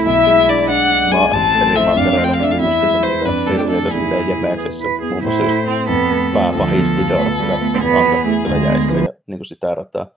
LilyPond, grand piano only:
\new Staff \with { instrumentName = "Grand piano" } { \time 6/8 \key e \phrygian \tempo 4. = 93 b,,8 gis8 d'8 d''8 d'8 gis8 | a,,8 a8 <e' c''>8 f,8 a8 <d' d''>8 | e,8 gis8 <e' b'>8 f,8 a8 <d' d''>8 | e,8 b8 e'8 b'8 e'8 b8 |
a,8 a8 <e' c''>8 f,8 a8 <f' c''>8 | d,8 b8 f'8 b'8 f'8 b8 | e,8 b8 <e' gis'>8 d,8 b8 <e' b'>8 | }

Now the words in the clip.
maa, eri mantereilla niin justiinsa niitä hirviöitä silleen Jemeksessä, muun muassa just pääpahis Kidora sillä Antarktiksella jäissä ja niin kuin sitä rataa.